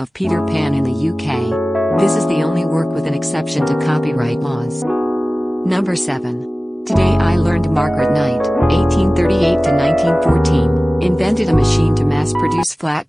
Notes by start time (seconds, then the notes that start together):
0.23 F#2 A3 C#4
0.29 E4 G#4
1.33 F#4 A4
1.52 A4 C#5
1.75 C#5 E5
1.90 E3 B3 D4
1.96 F4 G#4
3.58 D#3 B3 C#4 G4 A#4
4.82 B3 D#4
4.87 F#4 G#4
6.90 A3 C#4
6.94 F#1 E4 G#4
7.76 D#5 F#5
7.99 B4 D#5
8.40 A4 C#5
8.55 B3 D4
8.60 E1 F4 G#4
9.24 B4 D5
9.43 E5
9.66 D5 F5
9.84 E5
10.07 G#4 B4
10.25 B3 C#4 G4 A#4
10.29 D#2
11.48 B3 D#4
11.53 G#1 F#4 G4
11.62 G#4
12.35 B5
12.58 G#5